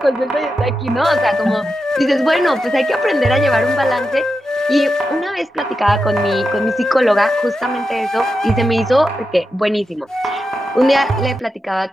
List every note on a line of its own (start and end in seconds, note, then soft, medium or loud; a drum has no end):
0.01 darbuka tek medium
0.15 darbuka ka medium
0.30 darbuka tek medium
0.44 darbuka ka medium
0.58 darbuka dum medium
0.88 darbuka tek medium
1.05 1.64 D5 medium
1.18 darbuka tek medium
1.48 darbuka ka soft
1.63 1.84 D#5 medium
1.82 1.97 D5 medium
1.91 darbuka ka soft
1.96 2.08 C5 medium
2.07 2.20 D5 medium
2.18 2.32 D#5 medium
2.30 2.38 C5 medium
2.30 2.35 D5 medium
2.35 2.42 D5 medium
2.35 darbuka tek medium
2.43 2.50 D5 medium
2.49 2.58 D#5 medium
2.56 2.66 F#5 medium
2.64 2.96 D#5 medium
2.64 darbuka ka soft
2.94 3.99 D5 loud
2.94 darbuka tek medium
3.25 darbuka dum medium
3.53 darbuka tek medium
3.83 darbuka tek medium
3.98 4.06 C5 medium
4.04 4.14 D5 medium
4.12 4.42 C5 medium
4.12 darbuka ka soft
4.43 5.21 D5 loud
4.57 darbuka ka soft
5.00 darbuka tek medium
5.29 darbuka ka soft
5.58 darbuka tek medium
5.88 6.04 D#5 medium
5.88 darbuka dum medium
6.02 6.33 D5 medium
6.17 darbuka tek medium
6.32 7.05 C5 medium
6.46 darbuka tek medium
6.76 darbuka ka soft
7.03 7.65 D5 loud
7.20 darbuka ka soft
7.63 9.22 G5 loud
7.63 darbuka tek medium
7.91 darbuka ka soft
8.20 darbuka tek medium
8.49 darbuka dum medium
8.64 darbuka ka soft
8.78 darbuka tek medium
8.93 darbuka ka soft
9.07 darbuka tek medium
9.37 darbuka ka soft
9.66 darbuka ka soft
9.81 darbuka ka soft
9.96 darbuka ka soft
10.09 10.39 F#5 medium
10.25 darbuka tek medium
10.37 10.83 G5 medium
10.53 darbuka tek medium
10.68 darbuka ka medium
10.81 10.93 A5 medium
10.81 darbuka tek medium
10.91 11.05 G5 medium
10.96 darbuka ka medium
11.03 11.11 A5 medium
11.09 11.13 G5 medium
11.09 11.20 A5 medium
11.09 darbuka dum medium
11.19 11.28 G5 medium
11.28 11.31 G5 medium